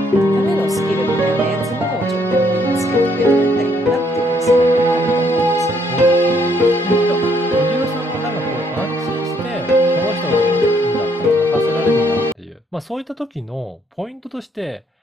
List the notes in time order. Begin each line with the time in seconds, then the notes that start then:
Already playing: C#3 G#3 F4
0.13 A#2 D#3 G3 D#4
0.46 D#3
0.76 D#3
1.08 D#3 A#4
1.19 C#5
1.39 D#3 D#5
1.60 D#5
1.72 D#3
1.81 F5
2.01 A#2 F#3 G#3 F#4
2.31 F#4 C5
2.64 C#4
2.94 F#4 A#4
3.18 A#4
3.25 C#4 G#4
3.56 F#4
3.86 E3 B3 G#4 B4
4.17 G#4
4.47 B3 B4
4.77 G#4
5.08 B3
5.38 G#4
5.69 F3 C4
5.98 F4 C5
6.30 C4
6.60 F4 A#4
6.90 C4 G#4
7.23 F4
7.51 D#3 C5
7.83 C4
8.14 D#3
8.45 C4
8.76 D#3 A#3 G4
9.08 G4
9.38 F3 C4 G#4
9.69 C4 C5
10.01 F3
10.31 C4 A#4
10.62 F3 G#4
10.94 C4
11.24 D#3 A#3 G4 A#4
11.55 G4
11.85 A#3 A#4
12.16 G4